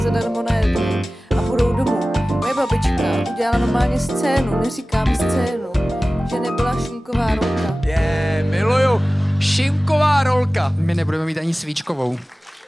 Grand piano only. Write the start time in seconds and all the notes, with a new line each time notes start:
Already playing: A#4 A#5
0.07 F3 A3 C4 F4
0.21 C4 F4 G4 C5 D5 F5
0.62 C4 D4
0.75 F3 A3 C4 G4
1.03 C4 G4
1.31 F3 A3 C4 A4
1.60 C6
1.74 A#5
1.86 F3 A3 C4 D4 A5
2.02 G5
2.15 A5
2.29 F3 A3 C4 D4 C6
2.42 C4 G4 D6
2.57 A#5
2.70 A5
2.84 C4 D4 G5
2.97 F3 A3 C4 D4 F#5
3.13 F5
3.26 C4 F4 G5
3.41 F#5
3.53 F3 A3 C4 F4 F5
3.68 D#5
3.81 D5
4.09 F3 A#3 D#4 G4
4.51 F3 A#3 D#4 A4
4.64 D#4 G4
4.92 C6
5.06 D#4 G4 G5
5.19 F3 A#3 D#4 G4 D#5
5.34 C5
5.48 D#4 G4 A#4
5.63 C5
5.75 F3 A#3 D#4 G4 D5
5.91 F5
6.04 D#5
6.19 G5
6.31 F3 A#3 D#4 G4 A#5
6.47 D#6
6.60 D6
6.73 F3 A#3 D#4 G4
6.87 D#4 G4
7.28 D#4 F4
7.41 F3 A#3 D#4 G4 D#5
7.71 D#4 A#4
7.96 G3 A#3 D4
8.00 A#4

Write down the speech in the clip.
zadarmo najedli a půjdou domů. Moje babička udělala normálně scénu, neříkám scénu, že nebyla šunková rolka. Je, yeah, miluju. Šinková rolka. My nebudeme mít ani svíčkovou.